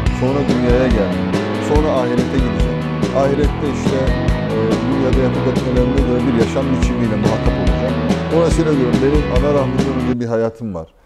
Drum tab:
CC |x---------------|----------------|----------------|----------------|
HH |--x-x-x-x-x-x-x-|x-x-x-x-x-x-x-x-|x-x-x-x-x-x-x-x-|x-x-x-x-x-x-x-x-|
SD |----o-------o---|----oo------o---|----o-------o---|----o-------o---|
BD |o-----o-o-------|o-----o-o-------|o-----o-o-------|o-----o-o-------|

CC |----------------|----------------|
HH |x-x-x-x-x-x-x-x-|x-x-x-x-x-x-x-x-|
SD |----o-------o---|----o-o-----o---|
BD |o-----o-o-------|o-----o-o-------|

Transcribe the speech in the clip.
Sonra dünyaya geldim. Sonra ahirete gideceğim. Ahirette işte e, dünyada yapıp etmelerime göre bir yaşam biçimiyle muhatap olacağım. Dolayısıyla diyorum benim ana rahminden önce bir hayatım var.